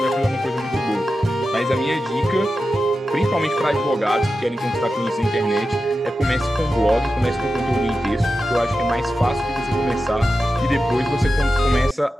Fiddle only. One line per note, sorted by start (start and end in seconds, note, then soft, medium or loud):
0.00 0.25 C5 medium
0.23 0.45 G4 medium
0.43 0.61 A#4 medium
0.60 0.77 G4 medium
0.76 0.96 G#4 medium
0.95 1.24 A#4 medium
1.24 1.44 A#4 medium
1.43 1.60 D5 medium
1.59 1.76 C5 medium
1.75 2.08 A#4 medium
2.09 2.25 A#4 medium
2.24 2.45 C5 medium
2.44 2.59 D5 medium
2.58 2.75 A#4 medium
2.74 2.92 C5 medium
3.07 3.24 A#4 medium
3.22 3.43 C5 medium
3.42 3.58 D5 medium
3.56 3.73 A#4 medium
3.71 3.91 C5 medium
4.07 4.21 G4 medium
4.21 4.39 G#4 medium
4.56 4.74 G#4 medium
4.73 4.92 A#4 medium
4.91 5.09 C5 medium
5.08 5.23 A#4 medium
5.24 5.45 G#4 medium
5.47 5.66 G#4 medium
5.68 5.90 G#4 medium
6.22 6.39 F5 medium
6.40 6.70 D5 medium
6.73 6.90 A#4 medium
6.91 7.16 G#4 medium
7.16 7.23 G#4 medium
7.21 8.06 G4 medium
8.21 8.43 G5 medium
8.41 8.58 F5 medium
8.56 8.75 D5 medium
8.74 8.92 C5 medium
8.90 9.15 A#4 medium
9.23 10.03 G#4 medium
10.21 10.41 F5 medium
10.40 10.56 D5 medium
10.57 10.74 C5 medium
10.72 10.93 A#4 medium
10.92 11.24 G#4 medium
11.22 11.43 G#5 medium
11.42 11.75 F5 loud
11.73 11.91 D5 medium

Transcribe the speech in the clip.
vai fazer uma coisa muito boa. Mas a minha dica, principalmente para advogados que querem conquistar clientes na internet, é comece com blog, comece com conteúdo em texto, porque eu acho que é mais fácil de você começar e depois você com, começa